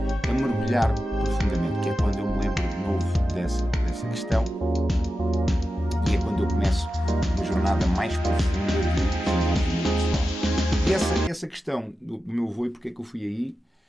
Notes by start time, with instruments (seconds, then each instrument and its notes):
Already playing: sub bass G#1, tine electric piano G#3 C4 D#4 G4, ambient pad C5 G5
0.09 closed hi-hat
0.24 tine electric piano G#3 C4 D#4 G4, finger snap, kick, closed hi-hat
0.38 closed hi-hat
0.53 sub bass G#2
0.68 closed hi-hat
0.82 tine electric piano G#3 C4 D#4 G4, kick, closed hi-hat
0.97 closed hi-hat
1.11 sub bass G#1
1.26 closed hi-hat
1.40 tine electric piano G#3 C4 D#4 G4, finger snap, kick, closed hi-hat
1.55 closed hi-hat
1.70 sub bass G#2
1.84 closed hi-hat
1.98 tine electric piano G#3 C4 D#4 F4, kick, closed hi-hat
2.13 closed hi-hat
2.28 sub bass F1
2.42 closed hi-hat
2.57 tine electric piano G#3 C4 D#4 F4, finger snap, kick, closed hi-hat
2.71 closed hi-hat
2.87 sub bass F2
3.01 closed hi-hat
3.15 tine electric piano G#3 A#3 D4 F4, kick, closed hi-hat
3.30 closed hi-hat
3.44 sub bass A#1
3.59 closed hi-hat
3.73 tine electric piano G#3 A#3 D4 F4, finger snap, kick, closed hi-hat
3.88 closed hi-hat
4.03 sub bass A#2
4.17 closed hi-hat
4.31 tine electric piano F#3 A#3 C#4 F4, ambient pad F#3 F5 A#5, kick, snare, closed hi-hat, riser
4.46 closed hi-hat
4.61 sub bass D#2, tine electric piano F#3 A#3 C#4 F4
4.75 closed hi-hat
4.90 tine electric piano C#4 F4, kick, snare, closed hi-hat
5.04 closed hi-hat
5.19 sub bass D#2, tine electric piano F#3 A#3 C#4 F4
5.33 closed hi-hat
5.48 kick, snare, closed hi-hat
5.62 closed hi-hat
5.77 sub bass D#2
5.92 sub bass D#2, closed hi-hat
6.06 tine electric piano F#3 A#3 C#4 F4, kick, snare, closed hi-hat
6.21 closed hi-hat
6.36 sub bass D#2
6.50 sub bass D#2, closed hi-hat
6.65 ambient pad F4 D#5 G5, kick, snare, closed hi-hat, shaker
6.79 closed hi-hat, shaker
6.94 sub bass D#2, shaker
7.08 tine electric piano G3 A#3 D#4 F4, closed hi-hat, shaker
7.23 kick, snare, closed hi-hat, shaker
7.37 tine electric piano G3 A#3 D#4 F4, closed hi-hat, shaker
7.52 sub bass D#2, shaker
7.66 closed hi-hat, shaker
7.81 kick, snare, closed hi-hat, shaker
7.95 closed hi-hat, shaker
8.10 sub bass D#2, shaker
8.25 sub bass D#2, tine electric piano G3 A#3 D#4 F4, closed hi-hat, shaker
8.39 kick, snare, closed hi-hat, shaker
8.54 closed hi-hat, shaker
8.68 sub bass D#2, snare, shaker
8.83 sub bass D#2, closed hi-hat, shaker
8.97 tine electric piano G#3 C4 D#4 G#4, ambient pad D#4 C5 G#5, kick, snare, closed hi-hat, shaker
9.12 closed hi-hat, shaker
9.27 sub bass D#2, tine electric piano G#3 C4 D#4 F4, snare, shaker
9.41 closed hi-hat, shaker
9.56 tine electric piano G#3 C4 D#4 G#4, kick, snare, closed hi-hat, shaker
9.70 closed hi-hat, shaker
9.85 sub bass D#2, tine electric piano G#3 C4 D#4 G#4, snare, shaker
10.00 closed hi-hat, shaker
10.14 kick, snare, closed hi-hat, shaker
10.29 closed hi-hat, shaker
10.43 sub bass D#2, snare, shaker
10.58 sub bass D#2, snare, closed hi-hat, shaker
10.72 tine electric piano G#3 C4 D#4 G#4, kick, snare, closed hi-hat, shaker
10.87 snare, closed hi-hat, shaker
11.01 sub bass D#2, tine electric piano A#3 D#4 F4 G4, ambient pad F4 D#5 G5, snare, shaker
11.16 sub bass D#2, snare, closed hi-hat, shaker